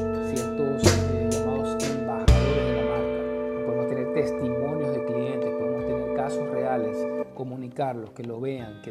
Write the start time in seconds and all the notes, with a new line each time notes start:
Already playing: F#1 A#3 A4 E5
0.36 closed hi-hat
0.83 F#1, snare, closed hi-hat
1.31 closed hi-hat
1.79 snare, closed hi-hat
2.27 B1 B3 A4 D5, kick, crash